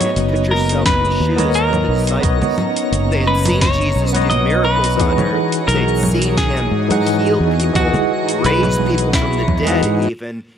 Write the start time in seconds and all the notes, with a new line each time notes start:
Already playing: B3 D#4 F#4 C#5 D#5 A#5
0.01 open hi-hat, low conga, shaker
0.16 F#1, open hi-hat, shaker
0.36 shaker
0.51 A#4, high conga
0.69 open hi-hat, shaker
0.86 B4, kick, snare, open hi-hat, low conga, shaker
1.05 shaker
1.20 D#2
1.36 B3 A#4 C#5 D#5, open hi-hat, high conga, shaker
1.54 A#4, open hi-hat, shaker
1.73 low conga, shaker
1.88 B1
2.07 open hi-hat, shaker
2.20 B1 B3 C#4 B4 C#5 D#5, kick, open hi-hat, shaker
2.42 high conga, low conga, shaker
2.58 low conga
2.76 open hi-hat, shaker
2.92 F#1, open hi-hat, shaker
3.12 shaker
3.27 B4, high conga
3.45 open hi-hat, low conga, shaker
3.61 C#5, kick, snare, open hi-hat, shaker
3.81 shaker
3.96 B1
4.11 B3 B4, open hi-hat, high conga
4.15 C#5 D#5, shaker
4.30 D#5, open hi-hat, low conga, shaker
4.50 shaker
4.65 B4
4.84 open hi-hat, shaker
4.97 E2 E3 D#4 F#4 G#4 D#5 F#5, kick, open hi-hat, shaker
5.18 high conga, low conga, shaker
5.52 open hi-hat, shaker
5.68 B1 A#4, open hi-hat, shaker
5.88 shaker
6.03 high conga, low conga
6.22 open hi-hat, shaker
6.37 G#4, kick, snare, open hi-hat, shaker
6.57 shaker
6.71 G#2
6.88 E3 D#4 G#4 F#5, open hi-hat, high conga, low conga, shaker
7.07 open hi-hat, shaker
7.26 shaker
7.40 E2
7.60 open hi-hat, shaker
7.73 E2 E3 F#4 G#4 D#5, kick, open hi-hat, low conga, shaker
7.77 F#5
7.94 high conga, low conga, shaker
8.29 open hi-hat, shaker
8.44 B1 B4, open hi-hat, shaker
8.63 low conga, shaker
8.78 high conga
8.98 open hi-hat, shaker
9.13 E4, kick, snare, open hi-hat, shaker
9.33 shaker
9.48 E2, kick, low conga
9.64 E3 D#4 G#4 F#5, open hi-hat, high conga, shaker
9.82 G#2, open hi-hat, shaker
10.02 shaker